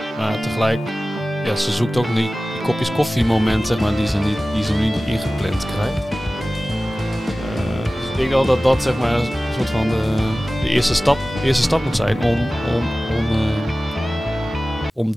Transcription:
Already playing: D3 D4
0.00 D3 A3 D4 G4
0.28 D3 A3 D4 F4
0.57 D3 A3 F4
0.85 G2 D3 G3 G4
1.16 G2 D3 D4
1.45 G2 D3 G3 B3
1.74 G2 D3 G3
2.03 A2 E3 A3 A4
2.33 A2 E3 A3 C5
2.61 A2 E3 C4 E4
2.92 A2 E3 E4
3.19 F1 F3 A3 C4 A4, kick, closed hi-hat
3.49 C2 F3 A3 F4 C5, kick, closed hi-hat
3.65 D5
3.79 C#2 F3 A3 C4 E5, snare, closed hi-hat
4.08 D2 D3 A3 D4, kick, closed hi-hat
4.22 D5, closed hi-hat
4.36 D2 D3 A3 D4 D5, closed hi-hat
4.53 snare
4.65 D2 D3 A3 D4 E5, closed hi-hat
4.93 D2 D3 A3 D4, snare, closed hi-hat
5.23 D2 D3 A3 F4, closed hi-hat
5.39 closed hi-hat
5.53 G1 G2 D3 G3 D5, kick, closed hi-hat
5.82 G2 D3 D4, closed hi-hat
5.97 kick
6.11 G1 G2 D3 G3 B3 B4, snare, closed hi-hat
6.26 kick
6.39 G1 G2 D3 G3 C5, closed hi-hat
6.55 closed hi-hat
6.68 A1 A2 E3 A3, closed hi-hat
6.97 A1 A2 E3 A3, closed hi-hat
7.13 closed hi-hat
7.27 A1 A2 E3 C4, snare, closed hi-hat
7.56 E1 A2 E3 E4, closed hi-hat
7.85 F1 F3 A3 C4 D5, kick, closed hi-hat
8.15 C2 F3 A3 F4 C5, kick, closed hi-hat
8.43 E2 F3 A3 C4, snare, closed hi-hat
8.72 D2 D3 A3 D4, kick, closed hi-hat
8.87 closed hi-hat
9.01 D2 D3 A3 D4, closed hi-hat
9.05 A4
9.17 snare
9.30 D2 D3 A3 D4 G4, closed hi-hat
9.59 D2 D3 A3 D4 F4, snare, closed hi-hat
9.89 D2 D3 A3 F4, closed hi-hat
10.03 closed hi-hat
10.18 G1 G2 D3 G3 D5, kick, closed hi-hat
10.47 G2 D3 D4 C5, closed hi-hat
10.62 kick
10.76 G1 G2 D3 G3 B3 A4, snare, closed hi-hat
10.91 kick
11.05 G1 G2 D3 G3 B4, closed hi-hat
11.20 closed hi-hat
11.35 G1 G2 D3 B3, snare
11.63 G1 G2 D3 G3 A4, high tom
11.92 G1 G2 D3 B3, mid tom
12.08 mid tom
12.21 C2 G2 D3 D4 G4, floor tom
12.37 floor tom
12.50 D2 D3 E3 A3 D4 E4 A4
12.54 E4
12.80 D2 C5
13.09 D2 D5
13.66 D2 D3 A3 D4 E4
13.70 D5
13.95 E2 D3 E3 A3 E4 E5
14.23 A1 D3 E3 A3 E4
14.53 D2 B4
14.81 D2 D3 E3 A3 D4 E4
14.85 A4

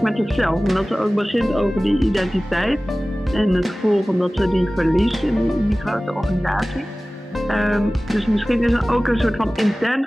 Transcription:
Already playing: D3 G3 C4 F4 A#4 F5
0.30 G1 D5, kick, closed hi-hat
0.56 closed hi-hat
0.66 finger snap, snare, closed hi-hat
0.70 finger snap
1.06 closed hi-hat
1.31 closed hi-hat
1.39 D1 F#3 A3 C4 D4 C5, closed hi-hat
1.44 A4
1.77 A4, closed hi-hat
2.02 kick, closed hi-hat
2.15 finger snap, snare, closed hi-hat
2.17 finger snap
2.52 C5, closed hi-hat
2.76 F#1
2.87 F#3 A3 C4 D4 D5, closed hi-hat
2.91 A4
3.27 C5, kick, closed hi-hat
3.50 F#1, closed hi-hat
3.63 finger snap, snare, closed hi-hat
3.66 finger snap
4.02 closed hi-hat
4.27 closed hi-hat
4.36 G1 D3 G3 C4 F4 A#4, kick, closed hi-hat
4.41 A#4
4.76 closed hi-hat
4.99 kick, closed hi-hat
5.11 C5, finger snap, snare, closed hi-hat
5.14 finger snap
5.37 D5
5.49 D5, closed hi-hat
5.72 F1, kick, closed hi-hat
5.83 D3 G3 C4 F4 F5, closed hi-hat
5.89 C5
6.23 G1 D5, kick, closed hi-hat
6.60 finger snap, snare, closed hi-hat
6.63 finger snap
6.98 closed hi-hat
7.32 D1 F#3 A3 C4 D4 C5, closed hi-hat
7.37 A4
7.72 A4, closed hi-hat
7.95 kick, closed hi-hat
8.08 finger snap, snare, closed hi-hat
8.11 finger snap
8.46 C5, closed hi-hat
8.69 F#1, kick
8.79 G1 D3 G3 C4 F4 A#4, kick, closed hi-hat
8.84 G#4
8.91 A#4
9.20 D5, kick, closed hi-hat
9.43 A1, closed hi-hat
9.56 finger snap, snare, closed hi-hat
9.59 finger snap

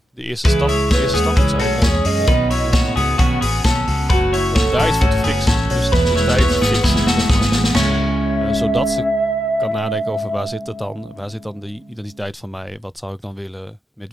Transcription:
0.45 C#2 C#3 E3 G#3 C#4 E4 G#4 B4, kick, closed hi-hat
0.67 G#3 C#4 E4 G#4 C#5, open hi-hat
0.90 E3 G#3 C#4 E4 G#4 B4 C#5, kick, snare, closed hi-hat
1.13 D#2 G#3 B3 C#4 G#4, open hi-hat
1.36 C#2 C#3 E3 G#3 C#4 E4 G#4 C#5, kick, closed hi-hat
1.59 B1 G#3 A3 C#4 F#4 G#4, open hi-hat
1.81 E2 E3 G#3 C#4 G#4, kick, snare, closed hi-hat
2.05 F#2 G#3 C#4 G#4 D#5, open hi-hat
2.27 B1 B2 D#3 B3 C#4 D#4 F#4 B4, kick, closed hi-hat
2.50 B3 C#4 E4 F#4 C#5, open hi-hat
2.73 D#3 B3 C#4 F#4 C#5, kick, snare, closed hi-hat
2.96 C#2 B3 C#4 F#4 G#4, open hi-hat
3.18 B1 B2 D#3 B3 C#4 F#4, kick, closed hi-hat
3.41 A1 B3 C#4 F#4 G#4, open hi-hat
3.64 B1 D#3 B3 C#4 F#4 A4, kick, snare, closed hi-hat
3.87 C#2 B3 C#4 F#4, open hi-hat
4.10 F#1 F#3 A3 C#4 F#4 B4, kick, closed hi-hat
4.32 A3 C#4 E4 F#4 C#5, open hi-hat
4.55 F#3 A3 C#4 F#4 A4 C#5, kick, snare, closed hi-hat
4.78 A1 A3 C#4 F#4 A4, open hi-hat
5.01 G#1 F#3 A3 C#4 F#4 C#5, kick, closed hi-hat
5.24 F#1 A3 B3 C#4 F#4 G#4, open hi-hat
5.46 A1 F#3 A3 C#4 F#4 A4, kick, snare, closed hi-hat
5.69 B1 A3 C#4 F#4 C#5, open hi-hat
5.92 E1 E3 G#3 B3 E4 B4, kick, snare
6.05 snare
6.15 G#3 B3 E4 C#5, snare
6.28 snare
6.38 E3 G#3 B3 E4 C#5, kick, snare
6.50 snare
6.61 G#1 G#3 B3 E4 G#4, snare
6.73 snare
6.84 F#1 E3 G#3 B3 E4, kick, snare
6.96 snare
7.06 E1 G#3 A3 B3 E4 F#4, snare
7.18 snare
7.29 G#1 E3 G#3 B3 E4 G#4, kick, snare
7.41 snare
7.51 A1 G#3 B3 E4, snare
7.64 snare
7.72 C#2 C#3 C#4, snare, floor tom, china
7.76 G#3 E5
7.80 C#4 E4

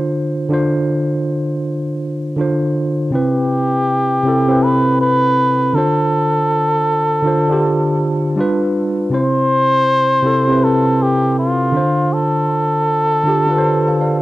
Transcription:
Already playing: D3 D4 F4 C5
0.49 D3 D4 F4
0.53 C5
2.36 D3 D4 F4
2.41 C5
3.11 C3 C4 E4
3.15 G4 B4
4.23 C3 C4 E4
4.28 A4
4.47 C3 C4 E4
4.52 B4
4.63 B4
5.01 B4
5.73 D3 D4 F4 A4
5.78 C5
7.22 D3 D4 F4
7.27 C5
7.48 D3 D4 F4
7.52 G4
8.36 G3 D4 F4
8.41 B4
9.10 C3 C4 E4
9.14 C5
10.22 C3 C4 E4
10.27 A4
10.47 C3 C4 E4
10.52 B4
10.64 A4
11.02 G4
11.39 F4
11.72 D3 D4 F4
11.77 C5
12.13 A4
13.24 D3 D4 F4
13.29 G4
13.47 D3 D4 F4
13.51 B4
13.58 C5
13.87 F5 A5
14.01 D5 F5

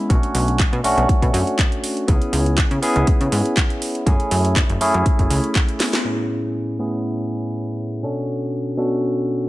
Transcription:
0.09 B1 A3 C#4 D4 F#4, kick, closed hi-hat
0.23 closed hi-hat
0.35 B1, open hi-hat
0.48 closed hi-hat
0.60 kick, clap, closed hi-hat
0.73 B2, closed hi-hat
0.83 B1 A3 C#4 D4 F#4, open hi-hat
0.97 B1, closed hi-hat
1.09 kick, closed hi-hat
1.22 B2, kick, closed hi-hat
1.34 F#2, open hi-hat
1.47 closed hi-hat
1.59 kick, clap, closed hi-hat
1.72 closed hi-hat
1.84 open hi-hat
1.97 closed hi-hat
2.07 C#2 B3 C#4 E4 G#4, kick, closed hi-hat
2.22 closed hi-hat
2.33 C#2, open hi-hat
2.46 closed hi-hat
2.58 kick, clap, closed hi-hat
2.71 C#3, closed hi-hat
2.82 B3 C#4 E4 G#4, open hi-hat
2.96 C#2, closed hi-hat
3.07 kick, closed hi-hat
3.21 C#3, closed hi-hat
3.32 G#2, open hi-hat
3.46 closed hi-hat
3.57 kick, clap, closed hi-hat
3.70 closed hi-hat
3.82 open hi-hat
3.95 closed hi-hat
4.06 F#2 A3 C#4 E4 G#4, kick, closed hi-hat
4.20 closed hi-hat
4.31 F#2, open hi-hat
4.45 closed hi-hat
4.56 kick, clap, closed hi-hat
4.70 F#1, closed hi-hat
4.80 F#2 A3 C#4 E4 G#4, open hi-hat
4.94 F#2, closed hi-hat
5.06 kick, closed hi-hat
5.19 F#1, kick, closed hi-hat
5.30 C#2, open hi-hat
5.44 closed hi-hat
5.55 kick, clap, closed hi-hat
5.69 closed hi-hat
5.80 snare, open hi-hat
5.93 snare, closed hi-hat
6.04 A2 B3 C#4 E4 G#4
6.79 A2 B3 C#4 E4 G#4
8.02 B2 C#4 D4 F#4 A4
8.77 B2 C#4 D4 F#4 A4

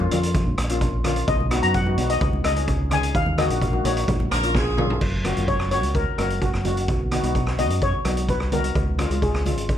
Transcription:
0.00 F4, high conga
0.11 F2 A#3 C#4 F4, closed hi-hat, low conga
0.23 closed hi-hat
0.34 kick, closed hi-hat, high conga
0.46 A#1
0.58 A#1, cross-stick, closed hi-hat
0.69 A#3 C#4 F4, closed hi-hat
0.81 kick, closed hi-hat
1.04 A#3 C#4 F4, cross-stick, closed hi-hat, low conga
1.16 closed hi-hat
1.27 B1 D#5, kick, closed hi-hat
1.40 high conga
1.50 B3 D#4 F#4, cross-stick, closed hi-hat
1.63 F#2 B3 D#4 F#4 A#5, closed hi-hat
1.74 F#5, kick, closed hi-hat
1.86 B3 D#4 F#4, high conga
1.98 B1 B3 D#4 F#4, closed hi-hat, low conga
2.10 D#5, closed hi-hat
2.21 C#2, kick, closed hi-hat, high conga
2.33 C#2, high conga
2.44 C#2 D#5, cross-stick, closed hi-hat
2.55 C#4 D#4 G#4, closed hi-hat
2.68 kick, closed hi-hat
2.90 C#4 D#4 G#4 G#5, cross-stick, closed hi-hat, low conga
3.03 closed hi-hat
3.15 D#2 F5, kick, closed hi-hat
3.26 high conga
3.37 A#3 D#4 F#4 D#5, cross-stick, closed hi-hat, low conga
3.49 A#1 A#3 D#4 F#4, closed hi-hat
3.62 kick, closed hi-hat
3.72 A#3 D#4 F#4, high conga
3.84 A#1 A#3 D#4 F#4 C#5, closed hi-hat, low conga
3.97 closed hi-hat
4.08 A#1, kick, closed hi-hat, high conga
4.20 A#1, high conga
4.31 A#1 A#4, cross-stick, closed hi-hat
4.43 A#3 C#4 F4, closed hi-hat
4.55 G#4, kick, snare
4.77 A#3 C#4 F4, mid tom, low conga
4.90 floor tom
5.01 F#1, kick, crash
5.24 A#3 C#4 F#4, cross-stick, closed hi-hat, low conga
5.36 F#1 A#3 C#4 F4, closed hi-hat, high conga
5.48 C#5, kick, closed hi-hat
5.60 cross-stick
5.71 A#3 C#4 F#4 C#5, closed hi-hat, high conga
5.83 C#2, closed hi-hat
5.95 A#4, kick, closed hi-hat
6.18 F#1 A#3 C#4 F#4 A#4, cross-stick, closed hi-hat, high conga
6.30 closed hi-hat
6.42 F#4, kick, closed hi-hat
6.53 F#1, cross-stick
6.65 A#3 C#4 F#4, closed hi-hat, high conga, low conga
6.77 closed hi-hat
6.88 B1, kick, closed hi-hat
7.11 B3 D#4 F#4, cross-stick, closed hi-hat, low conga
7.23 B1 B3 D#4 F#4, closed hi-hat, high conga
7.35 kick, closed hi-hat
7.47 cross-stick
7.58 B3 D#4 F#4 D#5, closed hi-hat, high conga, low conga
7.70 F#2, closed hi-hat
7.81 C#5, kick, closed hi-hat
8.05 B1 B3 D#4 F#4, cross-stick, closed hi-hat, high conga
8.17 closed hi-hat
8.28 B4, kick, closed hi-hat
8.40 C2, cross-stick
8.52 B3 D#4 F#4 A#4, closed hi-hat, high conga, low conga
8.64 closed hi-hat
8.75 C#2, kick, closed hi-hat
8.98 G#3 C#4 F4, cross-stick, closed hi-hat, low conga
9.10 C#2 G#3 C#4 F4, closed hi-hat, high conga
9.22 G#4, kick, closed hi-hat
9.34 cross-stick
9.46 G#3 C#4 F4, closed hi-hat, high conga, low conga
9.57 G#1, closed hi-hat
9.69 kick, closed hi-hat

